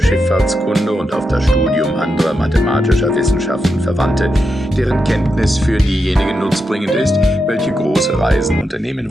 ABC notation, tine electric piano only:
X:1
M:4/4
L:1/16
Q:1/4=83
K:Fmix
V:1 name="Tine electric piano"
[G,A,CE] z [G,A,CE]4 [G,A,CE]4 [F,A,CE]4 [G,A,CE]2- | [G,A,CE] [G,A,CE]4 z [G,A,CE]4 z [G,A,CE]4- [G,A,CE] | z2 [G,B,D=E]4 [D,G,B,E]4 [D,G,B,E]4 [G,B,DE]2 |]